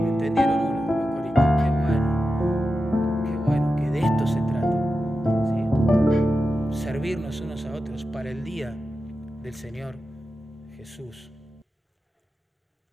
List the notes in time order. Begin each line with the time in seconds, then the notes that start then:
Already playing: A2 E3 E5
0.37 C#4 G5
0.88 E4
1.36 D2 F5
1.89 A2
2.40 F3
2.93 A3
3.47 D3
4.02 A2 A5
4.63 F3 F5
5.26 A2 E5
5.72 D2
5.79 A2
5.86 F3 D5
5.93 A3
6.00 D4
6.07 A4